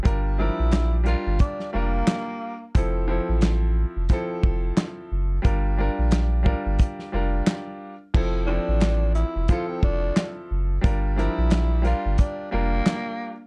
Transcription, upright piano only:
X:1
M:4/4
L:1/8
Q:"Swing 16ths" 1/4=89
K:Gdor
V:1 name="Upright piano"
[G,DFB] [F,G,DB]2 [G,DFB]2 [G,DFB]2 z | [F,CEA] [F,CEA]3 [F,CEA]4 | [G,DFB] [G,DFB]2 [G,DFB]2 [G,DFB]2 z | [F,CEA] [F,CEA]3 [F,CEA]4 |
[G,DFB] [F,G,DB]2 [G,DFB]2 [G,DFB]2 z |]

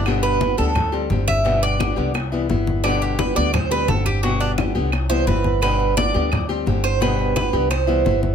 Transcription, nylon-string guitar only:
X:1
M:4/4
L:1/8
Q:1/4=172
K:G
V:1 name="Nylon-string guitar" clef=bass
[B,,D,G,B,G]2 [D,G,B,G] [D,G,B,G] z [G,CG] [D,G,CG]2 | [B,,D,G,B,G]2 [D,G,B,G] [D,G,B,G] z [E,G,B,E] [E,G,B,E]2 | [B,,D,G,B,G]2 [D,G,B,G] [D,G,B,G] z [G,CG] [D,G,CG]2 | [B,,D,G,B,G]2 [D,G,B,G] [D,G,B,G] z [E,G,B,E] [E,G,B,E]2 |
[B,,D,G,B,G]2 [D,G,B,G] [D,G,B,G] z [G,CG] [D,G,CG]2 | [B,,D,G,B,G]2 [D,G,B,G] [D,G,B,G] z [E,G,B,E] [E,G,B,E]2 |]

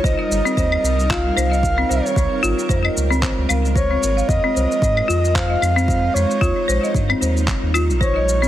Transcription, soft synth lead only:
X:1
M:4/4
L:1/8
Q:"Swing 16ths" 1/4=113
K:Fm
V:1 name="Soft synth lead"
e4 f3 d- | d2 z4 d2 | e4 f3 d- | d2 z4 d2 |]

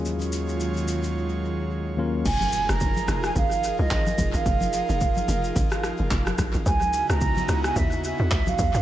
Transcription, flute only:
X:1
M:4/4
L:1/16
Q:"Swing 16ths" 1/4=109
K:Fphr
V:1 name="Flute"
z16 | a3 b4 a f3 e4 f- | f6- f z8 z | a3 b4 a _f2 f2 f =f3 |]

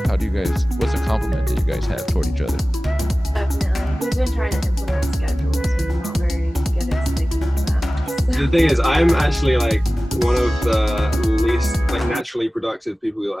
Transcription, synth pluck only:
X:1
M:4/4
L:1/16
Q:"Swing 16ths" 1/4=118
K:C#m
V:1 name="Synth pluck"
z C z C z B, z C z E c F z F z c | z B, z C z E z G, z C z C z B, z C | z E z G, z C z C z B, z C z E z G, | z C z C z B, z C z E z G, z C z C |
z B, z C z E z G, z C z C z B, z C | z C z C z B, z C z E z G, z C z C |]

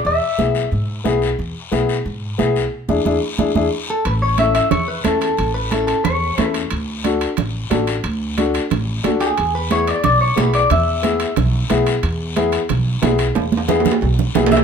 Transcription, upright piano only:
X:1
M:4/4
L:1/8
Q:1/4=180
K:Emix
V:1 name="Upright piano"
z2 [B,EG] z3 [B,EG] z | z2 [B,EG] z3 [B,EG] z | z [DEG] [DEG] z [DEG] [DEG] z2 | z2 [CEA] z3 [CEA] z |
z2 [CEA] z3 [CEA] z | z2 [DFA] z3 [DFA] z | z2 [DFA] z3 [DFA] z | z2 [B,EG] z3 [B,EG] z |
z2 [B,EG] z3 [B,EG] z | z2 [B,EG] z3 [B,EG] z | z2 [B,EG] z3 [B,EG] z |]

